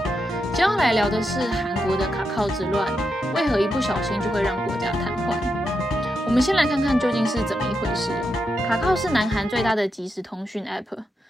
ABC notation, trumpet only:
X:1
M:4/4
L:1/16
Q:"Swing 16ths" 1/4=123
K:Cm
V:1 name="Trumpet"
c2 B4 B2 F6 G2- | G4 z2 B2 c3 d3 e2 | c2 B4 B2 F6 e2- | e6 e2 d4 c4 |
B4 B2 c4 z4 G2 |]